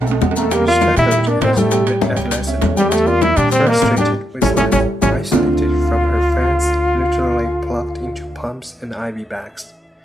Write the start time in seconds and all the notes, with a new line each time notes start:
Already playing: B1
0.01 low timbale
0.06 A3 A4 A5, high bongo, high conga, maracas
0.11 low timbale
0.21 E2 F#3 F#4 F#5, high bongo, low bongo, high conga, low timbale, maracas
0.31 low timbale
0.36 A3 A#3 A4 A#4 A#5, high bongo, maracas
0.42 low timbale
0.51 G3 A#3 G4 A#4 G5, high bongo, high conga, high timbale, maracas
0.66 A#3 F4 A#4 D5 F5, high conga, maracas
0.81 high bongo, high conga, high timbale, low timbale, maracas
0.96 A#2 G3 E4 G4 E5 G5, high conga, low conga, high timbale, maracas
1.11 high bongo, high conga, maracas
1.26 A#3 D4 A#4 D5, high conga, high timbale, maracas
1.41 A2 C4 C5, high bongo, low bongo, high conga, high timbale, low timbale, maracas
1.56 G3 A3 G4 A4 G5, high conga, maracas
1.71 G3 G4 G5, high bongo, high conga, high timbale, maracas
1.87 high bongo, high conga, high timbale, maracas
2.01 C#4 C#5 E5, high bongo, high conga, low timbale, maracas
2.16 C#2 G3 G4 G5, high timbale, maracas
2.31 high bongo, high conga, high timbale, maracas
2.47 C#4 C#5 E5, high bongo, high conga, maracas
2.62 E2, high bongo, low bongo, high conga, high timbale, low timbale, maracas
2.77 G3 G4 G5, high bongo, high conga, maracas
2.91 G3 A3 G4 A4 G5, high bongo, high conga, high timbale, maracas
3.06 A#3 F4 A#4 D5 F5, high conga, maracas
3.21 E4 E5, high bongo, high conga, high timbale, low timbale, maracas
3.36 A#2 G3 D4 G4 D5 G5, high conga, low conga, high timbale, maracas
3.51 C4 C5, high bongo, high conga, maracas
3.67 A#3 A#4 D5, high conga, high timbale, maracas
3.82 A2, high bongo, low bongo, high conga, high timbale, low timbale, maracas
3.97 G3 D4 G4 D5 G5, high conga, maracas
4.42 A1 C#4 E4 G4 A4 C#5, low bongo, high conga, high timbale, maracas
4.56 A1 C#4 E4 G4 A4 C#5, low bongo, high conga, high timbale, maracas
4.71 A1 C#4 E4 G4 A4 C#5, low bongo, high conga, high timbale, maracas
5.01 A1 C#4 E4 G4 A4 C#5, low bongo, high conga, high timbale, maracas
5.31 D2 D3 A3 C4 D4 F4 F5, low bongo, low conga, low timbale, maracas